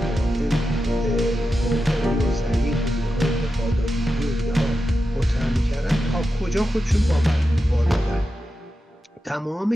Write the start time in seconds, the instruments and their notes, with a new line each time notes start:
Already playing: sub bass D1, upright piano F3 A#3 D4 G4 A#4, string machine A#3 A#4
0.02 snare
0.17 kick, ride
0.35 ride
0.51 snare, ride
0.70 snare
0.83 sub bass D1, upright piano F3 A#3 D4 A#4, ride
1.19 ride
1.52 kick, open hi-hat
1.72 snare
1.86 snare, ride
2.01 upright piano F3 A#3 D4 G4, ride
2.20 kick, ride
2.53 kick, ride
2.73 snare
2.87 ride
3.20 snare, ride
3.40 snare
3.54 sub bass D1, ride
3.72 kick
3.88 ride
4.07 snare
4.22 ride
4.39 ride
4.55 snare, ride
4.89 kick, ride
5.22 kick, ride
5.41 snare
5.56 kick, ride
5.74 ride
5.89 snare, ride
6.09 snare
6.23 sub bass D1, ride
6.57 ride
6.91 sub bass D2, kick, open hi-hat
7.10 snare
7.24 snare, ride
7.42 ride
7.58 kick, ride
7.86 upright piano F3
7.90 sub bass G1, upright piano A#3 D4, kick, clap, floor tom
7.98 upright piano G4